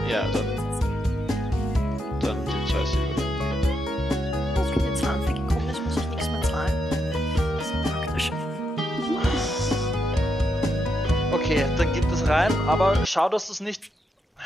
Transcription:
Already playing: G#2 D#3 G#3 B3 D#4 G#4 A#4
0.10 G#3 B3 C#4 D#4 A#4 B4, closed hi-hat
0.23 G#1
0.34 G#1 G#2 D#3 G#3 A#3 B3 D#4 F#4 A#4, snare, closed hi-hat
0.57 G#1 G#3 B3 D#4 G#4 A#4, closed hi-hat
0.81 G#1 G#3 B3 D#4 A#4, kick, closed hi-hat
1.04 G#1 B3 D#4 A#4, kick, closed hi-hat
1.08 G#3
1.29 G#1 G#2 D#3 G#3 B3 D#4 G#4 A#4, snare, closed hi-hat
1.52 G#1 A#3 B3 D#4 F#4 A#4, kick, open hi-hat
1.56 G#3
1.75 C#2 C#3 G#3 C#4 E4, kick, closed hi-hat
1.98 B3 C#4 E4 G#4, closed hi-hat
2.03 G#3
2.12 C#2
2.23 C#2 C#3 G#3 C#4 E4 F#4, snare, closed hi-hat
2.46 C#2 G#3 B3 C#4 E4 F#4 G#4, closed hi-hat
2.69 C#2 C#3 G#3 C#4 E4 B4, kick, closed hi-hat
2.93 C#2 G#3 C#4 E4, kick, closed hi-hat
3.17 C#2 C#3 G#3 C#4 E4 G#4, snare, closed hi-hat
3.39 C#2 G#3 C#4 E4 C#5, closed hi-hat
3.52 B4
3.63 C#2 C#3 G#3 C#4 E4 G#4 C#5, kick, closed hi-hat
3.86 G#3 C#4 E4 A#4, closed hi-hat
3.98 C#2
4.10 C#2 C#3 G#3 C#4 E4 F#4, snare, closed hi-hat
4.33 C#2 G#3 B3 C#4 E4 G#4, closed hi-hat
4.56 C#2 C#3 G#3 C#4 A#4, kick, closed hi-hat
4.60 E4
4.79 C#2 C#4 E4, kick, closed hi-hat
4.84 G#3
5.03 C#2 C#3 G#3 C#4 E4 G#4, snare, closed hi-hat
5.26 C#2 G#3 A#3 C#4 E4 F#4, kick, closed hi-hat
5.50 D#2 D#3 G3 A#3 D#4 G4, kick, closed hi-hat
5.73 G3 A#3 C#4 D#4 A#4, closed hi-hat
5.86 D#2
5.96 D#2 D#3 G3 A#3 D#4 G4, snare, closed hi-hat
6.19 D#2 G3 A#3 B3 D#4 G#4 D#5, closed hi-hat
6.42 D#2 D#3 G3 A#3 D#4 A#4 C#5, kick, closed hi-hat
6.66 D#2 G3 A#3 D#4, kick, closed hi-hat
6.89 D#2 D#3 G3 A#3 D#4, snare, closed hi-hat
7.12 D#2 A#3 D#4 B4, closed hi-hat
7.17 G3
7.36 D#2 D#3 G3 A#3 D#4 G4 A#4, kick, closed hi-hat
7.58 C#4 D#4 A#4 D#5, closed hi-hat
7.63 G3 A#3
7.74 D#2
7.84 D#2 D#3 G3 A#3 D#4 G4, snare, closed hi-hat
8.07 D#2 G3 A#3 B3 D#4 G#4, closed hi-hat
8.31 D#3 G3 A#3 D#4 A#4
8.55 G3 A#3 D#4
8.76 D#3 G3 A#3 D#4 G4 G#4
8.99 G3 A#3 D#4 G4
9.22 G#1 G#2 D#3 F#3 B3 D#4 F#4 B4 D#5 F#5 D#6, kick, crash
9.26 B4
9.46 F#3 B3 D#4 B4, ride
9.59 G#1
9.69 G#1 G#2 D#3 F#3 B3 D#4 F#4, snare, ride
9.92 G#1 F#3 B3 D#4 G#4, ride
10.14 G#1 D#3 F#3 D#4 A#4 C#5, kick, ride
10.18 B3 D#4
10.38 G#1 F#3 B3 D#4, kick, ride
10.62 G#1 G#2 D#3 F#3 B3 D#4, snare, ride
10.84 F#3 B3 D#4 B4, ride
10.88 G#1
11.06 G#1 G#2 D#3 F#3 B3 D#4 F#4 B4, kick, ride
11.10 B3 D#4 F#4 B4
11.31 F#3 B3 D#4 B4, ride
11.45 G#1
11.54 G#1 G#2 D#3 F#3 B3 D#4 G#4, snare, ride
11.78 G#1 F#3 B3 C#4 D#4 A#4, kick, ride
12.00 G#1 D#3 F#3 B3 D#4 B4, kick, ride
12.04 D#4
12.24 G#1 F#3 B3 D#4 F#4 B4, kick, ride
12.48 G#1 G#2 D#3 F#3 B3 D#4 G#4 A#4, snare, ride
12.70 G#1 G#3 B3 E4 G#4 B4 E5 G#5 E6, ride
12.94 G#2 E3 G#3 B3 E4 G#4 B4, kick, ride

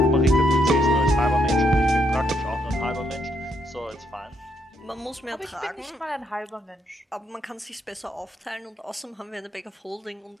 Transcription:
Already playing: D2 C4 E4 F4 G4
0.27 B5, kick, closed hi-hat
0.51 cross-stick, closed hi-hat
0.67 C#2 B3 D#4 F4, cross-stick, closed hi-hat
0.71 G#4 A#5
1.08 G#5, kick, closed hi-hat
1.48 C2 A#3 D4 E4 A4 G5, closed hi-hat
1.73 kick
1.88 closed hi-hat
2.13 A5, closed hi-hat
2.29 cross-stick, closed hi-hat
2.69 F1 A3 C4, kick, closed hi-hat
2.73 E3 G4 F5
2.95 closed hi-hat
3.11 closed hi-hat
3.51 kick, closed hi-hat
3.91 cross-stick, closed hi-hat
3.96 A5
4.32 kick, closed hi-hat
4.37 A5
4.56 closed hi-hat
4.71 E1 A3 D4, closed hi-hat
4.76 E4 G4 B5
4.98 kick
5.13 C6, kick, closed hi-hat
5.41 A5
5.54 cross-stick, closed hi-hat
5.78 kick
5.96 closed hi-hat
6.19 kick

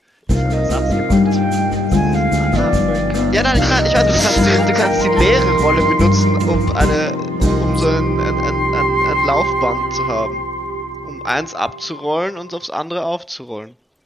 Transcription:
0.29 C2 C3 A#3 D#4 F4 F5, kick, snare, shaker
0.50 A#4 D#5, snare, shaker
0.66 C2 D#5, cross-stick, snare
0.70 A#3 D#4 F4, shaker
0.82 F5
0.90 G2 A#3 D#4 F4 F5, kick, snare, shaker
1.10 G2 G3 A#3 D#4 F4, kick, cross-stick, snare, shaker
1.25 G#5
1.31 snare, shaker
1.35 G5
1.51 snare, shaker
1.71 kick, snare, shaker
1.92 D2 D3 G#3 C4 F4 G#5, kick, cross-stick, snare, shaker
2.12 F5, snare, shaker
2.32 D2, snare, shaker
2.52 G#1 F3 B3 D#4, kick, cross-stick, snare, shaker
2.57 D5
2.73 G1 G2, kick, snare, shaker
2.94 snare, shaker
3.14 F3 B3 D#4, cross-stick, snare, shaker
3.34 kick, snare, shaker
3.54 C2 C3 F3 A#3 D#4 A#4 F5, kick, snare, shaker
3.75 D#5, snare, shaker
3.96 C2 F3 A#3 D#4, cross-stick, snare, shaker
4.16 G2, kick, snare, shaker
4.20 F5
4.36 G2 F3 A#3 D#4, kick, cross-stick, snare, shaker
4.58 snare, shaker
4.78 G5, snare, shaker
4.98 C6, kick, snare, shaker
5.18 C2 C3 F3 A#3 D#4, kick, cross-stick, snare, shaker
5.39 snare, shaker
5.58 C2, snare, shaker
5.79 G2 F3 A#3 D#4, kick, cross-stick, snare, shaker
5.99 G2, kick, snare, shaker
6.20 snare, shaker
6.40 F3 A#3 D#4, high tom, shaker
6.54 kick
6.60 shaker
6.67 floor tom
6.79 C2 C3 F3 D#4 G4 C6, kick, snare, shaker
6.84 A#3 D#4
7.40 C2 C3 F3 D#4 G4, kick, crash, shaker
7.44 A#3 D#4 C6

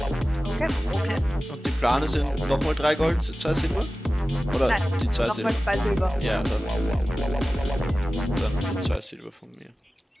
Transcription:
Already playing: A3 F#4 A4
0.10 E1, closed hi-hat
0.21 F#1, kick, closed hi-hat
0.34 closed hi-hat
0.45 open hi-hat
0.58 F#1, closed hi-hat
0.69 kick, snare, closed hi-hat
0.82 closed hi-hat
0.93 F#2, open hi-hat
1.17 F#1, kick, closed hi-hat
1.30 closed hi-hat
1.41 open hi-hat
1.54 closed hi-hat
1.65 kick, snare, closed hi-hat
1.78 closed hi-hat
1.89 A1, open hi-hat
2.02 closed hi-hat
2.13 F#1, kick, closed hi-hat
2.26 closed hi-hat
2.37 F#1, open hi-hat
2.50 closed hi-hat
2.61 F#1, kick, snare, closed hi-hat
2.74 closed hi-hat
2.85 snare, open hi-hat
2.98 A1, closed hi-hat
3.09 kick, closed hi-hat
3.23 closed hi-hat
3.33 open hi-hat
3.46 F#1, closed hi-hat
3.57 kick, snare, closed hi-hat
3.70 F#1, kick, closed hi-hat
3.81 open hi-hat
3.94 closed hi-hat
4.05 F#1 B4, kick, closed hi-hat
4.18 closed hi-hat
4.29 open hi-hat
4.42 F#1, closed hi-hat
4.53 kick, snare, closed hi-hat
4.66 closed hi-hat
4.77 F#2, open hi-hat
5.01 F#1, kick, closed hi-hat
5.14 closed hi-hat
5.25 open hi-hat
5.38 closed hi-hat
5.49 kick, snare, closed hi-hat
5.62 closed hi-hat
5.73 A1, open hi-hat
5.86 closed hi-hat
5.97 F#1, kick, closed hi-hat
6.10 closed hi-hat
6.21 F#1, open hi-hat
6.34 closed hi-hat
6.45 F#1, kick, snare, closed hi-hat
6.58 A1, closed hi-hat
6.69 open hi-hat
6.93 kick, closed hi-hat
7.06 E1, closed hi-hat
7.17 F#1, open hi-hat
7.30 closed hi-hat
7.41 F#1, kick, snare, closed hi-hat
7.54 kick, closed hi-hat
7.65 open hi-hat
7.78 E1, closed hi-hat
7.89 F#1, kick, closed hi-hat
8.02 closed hi-hat
8.13 open hi-hat
8.26 F#1, closed hi-hat
8.37 kick, snare, closed hi-hat
8.50 closed hi-hat
8.61 F#2, open hi-hat
8.85 F#1, kick, closed hi-hat

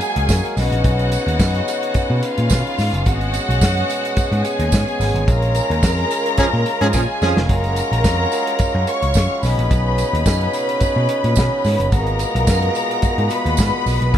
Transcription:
Already playing: F#3 G#3 A#3 F#4 G#4 G#5
0.01 closed hi-hat, tambourine
0.16 C#2, closed hi-hat
0.29 F#2, kick, snare, tambourine
0.45 closed hi-hat
0.56 B1 C#3 B3 C#4 D#4 F#4 F#5, snare, open hi-hat, tambourine
0.72 A#1, closed hi-hat
0.84 B1, kick, closed hi-hat, tambourine
0.99 closed hi-hat
1.12 closed hi-hat, tambourine
1.27 D#2, closed hi-hat
1.40 F#2, kick, snare, tambourine
1.54 closed hi-hat
1.68 closed hi-hat, tambourine
1.83 closed hi-hat
1.94 muted picked electric bass stroke, kick, closed hi-hat, tambourine
2.10 B2
2.23 F4 F5, closed hi-hat, tambourine
2.38 A#2, closed hi-hat
2.50 B2, kick, snare, tambourine
2.67 closed hi-hat
2.78 G#2, snare, open hi-hat, tambourine
2.93 F#1, closed hi-hat
3.06 G#1 B2 G#3 F#4 F#5, kick, closed hi-hat, tambourine
3.21 closed hi-hat
3.34 closed hi-hat, tambourine
3.49 B1, closed hi-hat
3.61 F#2, kick, snare, tambourine
3.77 closed hi-hat
3.90 closed hi-hat, tambourine
4.05 closed hi-hat
4.17 muted picked electric bass stroke, kick, closed hi-hat, tambourine
4.32 G#2, closed hi-hat
4.45 G#4 G#5, closed hi-hat, tambourine
4.59 D#2, closed hi-hat
4.72 G#2, kick, snare, tambourine
4.88 closed hi-hat
5.00 G#1, snare, open hi-hat, tambourine
5.14 G#1, closed hi-hat
5.28 A#1 C#3 F4 A#4 A#5, kick, closed hi-hat, tambourine
5.42 closed hi-hat
5.55 closed hi-hat, tambourine
5.70 D#2, closed hi-hat
5.83 F2, kick, snare, tambourine
5.98 closed hi-hat
6.11 closed hi-hat, tambourine
6.26 closed hi-hat
6.37 F3 C#4 G#4, muted picked electric bass stroke, kick, closed hi-hat, tambourine
6.54 A#2
6.66 closed hi-hat
6.81 G#2 F3 C#4 G#4, closed hi-hat
6.93 A#2 F3 C#4 G#4 G#5, kick, snare, tambourine
7.22 F2 F3 C#4 G#4, snare, tambourine
7.37 F1, snare
7.49 F#1 F4 F#4 A#4 A#5, kick, closed hi-hat
7.64 closed hi-hat
7.76 closed hi-hat, tambourine
7.92 A#1, closed hi-hat
8.04 F2, kick, snare, tambourine
8.32 closed hi-hat, tambourine
8.47 closed hi-hat
8.59 muted picked electric bass stroke, kick, closed hi-hat, tambourine
8.75 F#2
8.87 C#5 C#6, closed hi-hat, tambourine
9.02 C#2, closed hi-hat
9.14 F#2, kick, snare, tambourine
9.43 B1 B2 C#3 D#4 B4 B5, snare, open hi-hat, tambourine
9.58 A#1, closed hi-hat
9.71 B1, kick, closed hi-hat, tambourine
9.98 closed hi-hat, tambourine
10.13 D#2, closed hi-hat
10.26 F#2, kick, snare, tambourine
10.41 closed hi-hat
10.53 closed hi-hat, tambourine
10.69 closed hi-hat
10.81 muted picked electric bass stroke, kick, closed hi-hat, tambourine
10.96 B2
11.09 closed hi-hat
11.24 A#2, closed hi-hat
11.36 B2, kick, snare, tambourine
11.64 G#2, snare, open hi-hat, tambourine
11.80 F#1, closed hi-hat
11.92 G#1 A#2 G#3 F#4 A#4 A#5, kick, closed hi-hat, tambourine
12.07 closed hi-hat
12.19 closed hi-hat, tambourine
12.35 B1, closed hi-hat
12.47 F#2, kick, snare, tambourine
12.62 closed hi-hat
12.75 closed hi-hat, tambourine
12.91 closed hi-hat
13.02 muted picked electric bass stroke, kick, closed hi-hat, tambourine
13.18 G#2, closed hi-hat
13.30 B4 B5, closed hi-hat, tambourine
13.46 D#2, closed hi-hat
13.57 G#2, kick, snare, tambourine
13.86 B1, open hi-hat, tambourine
14.01 B1, closed hi-hat
14.14 C#2, kick, closed hi-hat

